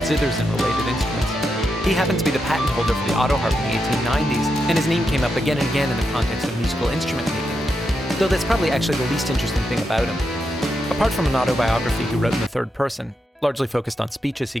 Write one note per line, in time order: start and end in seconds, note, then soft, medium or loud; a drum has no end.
0.00 0.16 E2 medium
0.00 0.15 E3 medium
0.00 0.15 B3 medium
0.00 0.16 E4 loud
0.00 0.38 E5 loud
0.15 0.37 A1 medium
0.15 0.36 A2 medium
0.15 0.36 E3 loud
0.15 0.37 A3 loud
0.15 kick medium
0.15 ride medium
0.37 0.57 A1 medium
0.37 0.54 A2 medium
0.37 0.54 E3 medium
0.37 ride medium
0.57 0.97 C2 medium
0.57 0.99 C3 medium
0.57 1.00 G3 medium
0.57 1.00 C4 loud
0.57 0.80 D6 loud
0.57 snare loud
0.57 ride loud
0.71 snare soft
0.79 0.91 C6 medium
0.79 ride medium
0.94 1.03 A5 medium
1.00 1.20 A1 loud
1.00 1.21 A2 loud
1.00 1.22 E3 loud
1.00 1.22 A3 loud
1.00 1.14 G5 loud
1.00 kick loud
1.00 ride loud
1.14 1.24 E5 loud
1.22 1.60 A2 loud
1.22 1.62 A3 medium
1.22 1.63 E4 loud
1.22 1.63 A4 loud
1.22 1.33 D#5 medium
1.22 kick loud
1.22 ride medium
1.34 1.43 D5 loud
1.43 snare loud
1.43 ride loud
1.47 1.57 C5 loud
1.55 1.65 A4 loud
1.55 snare soft
1.63 1.83 A1 medium
1.63 1.82 A2 medium
1.63 1.83 E3 loud
1.63 1.83 A3 loud
1.63 1.84 G4 loud
1.63 kick loud
1.63 ride medium
1.83 2.03 A1 loud
1.83 2.03 A2 medium
1.83 2.04 E3 loud
1.83 2.04 A3 loud
1.83 2.26 A4 loud
1.83 kick medium
1.83 crash medium
2.04 2.24 A1 medium
2.04 2.21 A2 medium
2.04 2.21 E3 medium
2.04 ride medium
2.25 2.64 C2 loud
2.25 2.66 C3 medium
2.25 2.67 G3 medium
2.25 2.67 C4 loud
2.25 snare loud
2.25 ride loud
2.38 snare soft
2.47 ride medium
2.58 2.68 D6 loud
2.67 2.87 A1 medium
2.67 2.87 A2 medium
2.67 2.87 E3 medium
2.67 2.88 A3 loud
2.67 2.79 C6 loud
2.67 kick loud
2.67 ride loud
2.80 2.89 D6 loud
2.88 3.07 G2 medium
2.88 3.08 G3 medium
2.88 3.09 D4 loud
2.88 3.09 G4 loud
2.88 2.99 C6 medium
2.88 kick loud
2.88 ride medium
3.03 3.11 A5 loud
3.08 3.28 A1 medium
3.08 3.26 A2 medium
3.08 3.26 E3 medium
3.08 3.22 C6 loud
3.08 snare loud
3.08 ride loud
3.20 3.32 A5 loud
3.20 snare soft
3.30 3.49 E2 loud
3.30 3.50 E3 loud
3.30 3.50 B3 loud
3.30 3.50 E4 loud
3.30 3.42 G5 loud
3.30 kick medium
3.30 ride medium
3.42 3.51 A5 medium
3.50 3.70 C2 loud
3.50 3.71 C3 medium
3.50 3.71 G3 loud
3.50 3.71 C4 medium
3.50 3.64 G5 loud
3.50 kick loud
3.50 ride medium
3.64 3.75 E5 loud
3.71 3.91 A1 loud
3.71 3.91 A2 medium
3.71 3.92 E3 loud
3.71 3.92 A3 loud
3.71 3.93 G5 medium
3.71 ride medium
3.92 4.12 C2 medium
3.92 4.13 C3 medium
3.92 4.13 G3 medium
3.92 4.14 C4 medium
3.92 snare loud
3.92 ride loud
3.96 4.75 A5 loud
4.13 4.72 D2 loud
4.13 4.75 D3 loud
4.13 4.75 A3 loud
4.13 4.75 D4 loud
4.13 kick loud
4.13 ride medium
4.34 ride loud
4.56 ride medium
4.75 5.14 A1 medium
4.75 5.16 A2 loud
4.75 5.16 E3 medium
4.75 5.17 A3 loud
4.75 snare loud
4.75 ride loud
4.97 high tom medium
5.07 kick medium
5.17 5.37 A1 medium
5.17 5.37 A2 medium
5.17 5.38 E3 medium
5.17 5.38 A3 loud
5.17 kick loud
5.17 crash medium
5.38 5.58 A1 medium
5.38 5.55 A2 medium
5.38 5.55 E3 medium
5.38 open hi-hat soft
5.59 5.98 B1 medium
5.59 6.00 B2 medium
5.59 6.01 F#3 medium
5.59 6.01 B3 loud
5.59 snare loud
5.59 open hi-hat medium
5.81 open hi-hat medium
6.01 6.21 A1 medium
6.01 6.21 A2 loud
6.01 6.21 E3 loud
6.01 6.22 A3 loud
6.01 kick loud
6.01 open hi-hat medium
6.22 6.41 B1 medium
6.22 6.42 B2 medium
6.22 6.43 F#3 loud
6.22 6.43 B3 medium
6.22 kick loud
6.22 open hi-hat medium
6.43 muted fingered electric bass stroke soft
6.43 muted distorted electric guitar stroke medium
6.43 snare loud
6.43 open hi-hat medium
6.64 6.83 F2 medium
6.64 6.85 F3 medium
6.64 6.86 C4 loud
6.64 6.86 F4 loud
6.64 kick loud
6.64 open hi-hat medium
6.85 7.24 E2 medium
6.85 7.26 E3 medium
6.85 7.26 B3 medium
6.85 7.26 E4 medium
6.85 kick medium
6.85 open hi-hat medium
7.06 open hi-hat medium
7.26 7.65 D2 loud
7.26 7.68 D3 medium
7.26 7.68 A3 medium
7.26 7.68 D4 loud
7.26 snare loud
7.26 open hi-hat medium
7.48 open hi-hat medium
7.68 7.88 A1 medium
7.68 7.88 A2 medium
7.68 7.89 E3 loud
7.68 7.89 A3 loud
7.68 kick loud
7.68 open hi-hat medium
7.89 8.28 C2 medium
7.89 8.30 C3 medium
7.89 8.31 G3 loud
7.89 8.31 C4 loud
7.89 kick loud
7.89 open hi-hat medium
8.10 snare loud
8.10 open hi-hat medium
8.30 8.50 A1 medium
8.30 8.51 A2 medium
8.30 8.51 E3 medium
8.30 8.51 A3 loud
8.30 kick loud
8.30 open hi-hat medium
8.51 8.71 A1 medium
8.51 8.71 A2 medium
8.51 8.72 E3 medium
8.51 8.73 A3 medium
8.51 kick medium
8.51 open hi-hat medium
8.72 8.92 A1 medium
8.72 8.90 A2 medium
8.72 8.90 E3 medium
8.72 open hi-hat medium
8.92 9.33 B1 loud
8.92 9.34 B2 loud
8.92 9.35 F#3 medium
8.92 9.35 B3 loud
8.92 snare loud
8.92 open hi-hat medium
9.14 open hi-hat medium
9.34 9.55 A1 medium
9.34 9.56 A2 loud
9.34 9.56 E3 loud
9.34 9.57 A3 loud
9.34 kick loud
9.34 open hi-hat medium
9.56 9.76 B1 medium
9.56 9.77 B2 medium
9.56 9.77 F#3 medium
9.56 9.78 B3 loud
9.56 kick loud
9.56 open hi-hat medium
9.77 muted fingered electric bass stroke soft
9.77 muted distorted electric guitar stroke medium
9.77 snare loud
9.77 open hi-hat medium
9.98 10.18 F2 medium
9.98 10.19 F3 medium
9.98 10.20 C4 medium
9.98 10.20 F4 loud
9.98 kick loud
9.98 open hi-hat soft
10.20 10.59 E2 medium
10.20 10.61 E3 medium
10.20 10.62 B3 medium
10.20 10.62 E4 loud
10.20 kick medium
10.20 open hi-hat medium
10.41 open hi-hat medium
10.61 11.01 D2 medium
10.61 11.02 D3 medium
10.61 11.03 A3 loud
10.61 11.04 D4 loud
10.61 snare loud
10.61 open hi-hat medium
10.84 open hi-hat medium
11.03 11.24 A1 medium
11.03 11.24 A2 medium
11.03 11.24 E3 loud
11.03 11.25 A3 loud
11.03 kick medium
11.03 open hi-hat medium
11.25 11.65 C2 medium
11.25 11.67 C3 medium
11.25 11.67 G3 medium
11.25 11.67 C4 medium
11.25 kick loud
11.25 open hi-hat medium
11.48 snare loud
11.48 open hi-hat medium
11.67 11.87 A1 medium
11.67 11.87 A2 medium
11.67 11.88 E3 medium
11.67 11.88 A3 loud
11.67 kick loud
11.67 open hi-hat medium
11.89 12.08 A1 medium
11.89 12.08 A2 loud
11.89 12.08 E3 medium
11.89 12.10 A3 loud
11.89 kick medium
11.89 open hi-hat medium
12.09 12.29 A1 medium
12.09 12.26 A2 medium
12.09 12.26 E3 medium
12.09 open hi-hat medium
12.30 12.47 B1 medium
12.30 12.47 B2 medium
12.30 12.47 F#3 medium
12.30 12.47 B3 medium
12.30 snare loud
12.30 open hi-hat medium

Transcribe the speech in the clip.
zithers and related instruments. He happened to be the patent holder for the autoharp in the 1890s, and his name came up again and again in the context of musical instrument making. Though that's probably actually the least interesting thing about him. Apart from an autobiography he wrote in the third person, largely focused on speeches he